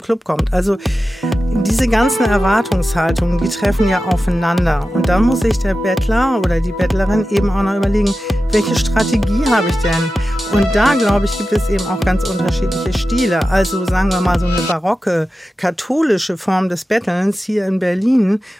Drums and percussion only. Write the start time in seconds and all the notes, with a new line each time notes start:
0.39 kick
0.86 kick
1.32 kick
1.70 kick
1.79 kick
2.25 kick
2.72 kick
3.09 kick
3.18 kick
3.65 kick
4.11 kick
4.58 kick
5.04 kick
5.42 kick
5.51 kick
5.97 kick
6.44 kick
6.81 kick
6.90 kick
7.37 kick
7.83 kick
8.07 open hi-hat
8.30 kick
8.53 open hi-hat
8.76 kick
9.00 open hi-hat
9.14 kick
9.23 kick
9.46 open hi-hat
9.69 kick
9.93 open hi-hat
10.16 kick
10.39 open hi-hat
10.53 kick
10.62 kick
10.86 open hi-hat
11.00 open hi-hat
11.09 kick
11.32 open hi-hat
11.55 kick
11.79 open hi-hat
12.02 kick
12.25 open hi-hat
12.48 kick
12.72 open hi-hat
12.86 kick
12.95 kick
13.18 open hi-hat
13.41 kick
13.65 open hi-hat
13.88 kick
14.11 open hi-hat
14.25 kick
14.34 kick
14.58 open hi-hat